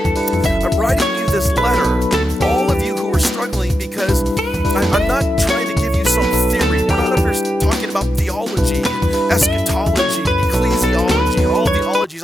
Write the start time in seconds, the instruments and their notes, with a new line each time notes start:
Already playing: tine electric piano G3 D4 E4 B4, clean electric guitar A4
0.05 fm bass E2, kick, closed hi-hat, shaker
0.16 tine electric piano G3 D4 E4 B4, open hi-hat, tambourine, shaker
0.33 fm bass F2, closed hi-hat, shaker
0.43 fm bass F#1, tine electric piano F#3 C#4 E4 A4, clean electric guitar E5, kick, closed hi-hat, tambourine, shaker
0.61 closed hi-hat, shaker
0.72 kick, closed hi-hat, tambourine, shaker
0.89 fm bass A1, kick, closed hi-hat, shaker
0.99 clean electric guitar C#5, snare, clap, closed hi-hat, tambourine, shaker
1.17 closed hi-hat, shaker
1.28 fm bass C#2, kick, closed hi-hat, tambourine
1.45 kick, closed hi-hat, shaker
1.56 fm bass B1, tine electric piano F#3 B3 D#4 A4, clean electric guitar B4, closed hi-hat, shaker
1.73 snare, closed hi-hat, shaker
1.84 fm bass B1, tine electric piano F#3 B3 D#4 A4, closed hi-hat, tambourine, shaker
2.01 closed hi-hat, shaker
2.12 fm bass D2, clean electric guitar A4, snare, clap, closed hi-hat, tambourine, shaker
2.29 closed hi-hat, shaker
2.40 fm bass D#2, tine electric piano F#3 B3 D#4 A4, clean electric guitar G4, kick, open hi-hat, tambourine, shaker
2.58 closed hi-hat, shaker
2.68 fm bass E2, tine electric piano G3 D4 E4 B4, kick, closed hi-hat, tambourine, shaker
2.86 closed hi-hat, shaker
2.97 closed hi-hat, tambourine, shaker
3.14 fm bass D2, kick, closed hi-hat, shaker
3.24 snare, clap, closed hi-hat, tambourine, shaker
3.42 closed hi-hat, shaker
3.53 fm bass B1, open hi-hat, tambourine, shaker
3.70 kick, closed hi-hat, shaker
3.81 closed hi-hat, shaker
3.98 snare, closed hi-hat, shaker
4.08 fm bass B1, tine electric piano G3 D4 E4 B4, kick, closed hi-hat, tambourine, shaker
4.26 closed hi-hat, shaker
4.37 fm bass E2, clean electric guitar B4, kick, closed hi-hat, shaker
4.54 fm bass E2, kick, closed hi-hat, shaker
4.64 tine electric piano G3 D4 E4 B4, kick, open hi-hat, shaker
4.82 fm bass F2, clean electric guitar A4, snare, closed hi-hat, shaker
4.93 fm bass F#1, tine electric piano F#3 C#4 E4 A4, clean electric guitar E5, kick, closed hi-hat, tambourine, shaker
5.10 closed hi-hat, shaker
5.21 kick, closed hi-hat, tambourine, shaker
5.38 fm bass A1, kick, closed hi-hat, shaker
5.48 clean electric guitar C#5, snare, clap, closed hi-hat, tambourine, shaker
5.66 closed hi-hat, shaker
5.77 fm bass C#2, kick, closed hi-hat, tambourine
5.94 kick, closed hi-hat, shaker
6.04 fm bass B1, tine electric piano F#3 B3 D#4 A4, clean electric guitar B4, closed hi-hat, shaker
6.22 snare, closed hi-hat, shaker
6.32 fm bass B1, tine electric piano F#3 B3 D#4 A4, closed hi-hat, tambourine, shaker
6.50 closed hi-hat, shaker
6.60 fm bass D2, clean electric guitar A4, snare, clap, closed hi-hat, tambourine, shaker
6.78 closed hi-hat, shaker
6.88 fm bass D#2, tine electric piano F#3 B3 D#4 A4, clean electric guitar G4, kick, open hi-hat, tambourine, shaker
7.06 closed hi-hat, shaker
7.16 fm bass E2, tine electric piano G3 D4 E4 B4, kick, closed hi-hat, tambourine, shaker
7.34 closed hi-hat, shaker
7.45 closed hi-hat, tambourine, shaker
7.62 fm bass D2, kick, closed hi-hat, shaker
7.72 snare, clap, closed hi-hat, tambourine, shaker
7.90 closed hi-hat, shaker
8.01 fm bass B1, closed hi-hat, tambourine
8.18 kick, closed hi-hat, shaker
8.29 closed hi-hat, shaker
8.46 snare, closed hi-hat, shaker
8.57 fm bass B1, tine electric piano G3 D4 E4 B4, kick, closed hi-hat, tambourine, shaker
8.75 closed hi-hat, shaker
8.84 fm bass E2, clean electric guitar B4, snare, clap, closed hi-hat, tambourine, shaker
9.02 fm bass E2, kick, closed hi-hat, shaker
9.13 tine electric piano G3 D4 E4 B4, open hi-hat, tambourine, shaker
9.30 fm bass F2, closed hi-hat, shaker
9.41 fm bass F#2, tine electric piano F#3 C#4 E4 A4, clean electric guitar E5, kick, closed hi-hat, tambourine, shaker
9.58 closed hi-hat, shaker
9.69 kick, closed hi-hat, tambourine, shaker
9.86 fm bass E2, kick, closed hi-hat, shaker
9.97 clean electric guitar C#5, snare, clap, closed hi-hat, tambourine, shaker
10.14 closed hi-hat, shaker
10.25 fm bass F#2, clean electric guitar B4, kick, closed hi-hat, tambourine
10.42 kick, closed hi-hat, shaker
10.53 fm bass B1, tine electric piano F#3 B3 D#4 A4, closed hi-hat, shaker
10.70 snare, closed hi-hat, shaker
10.81 fm bass B1, tine electric piano F#3 B3 D#4 B4, clean electric guitar A4, closed hi-hat, tambourine, shaker
10.98 closed hi-hat, shaker
11.09 fm bass D2, clean electric guitar B4, snare, clap, closed hi-hat, tambourine, shaker
11.26 closed hi-hat, shaker
11.37 fm bass D#2, tine electric piano F#3 B3 D#4 B4, kick, open hi-hat, tambourine, shaker
11.54 closed hi-hat, shaker
11.65 fm bass E2, tine electric piano G3 D4 E4 B4, clean electric guitar C#5, kick, closed hi-hat, tambourine, shaker
11.82 closed hi-hat, shaker
11.93 clean electric guitar B4, closed hi-hat, tambourine, shaker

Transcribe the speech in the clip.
I'm writing you this letter, all of you who are struggling, because I, am not trying to give you some theory. We're not up here talking about theology and eschatology and ecclesiology and all the ologies.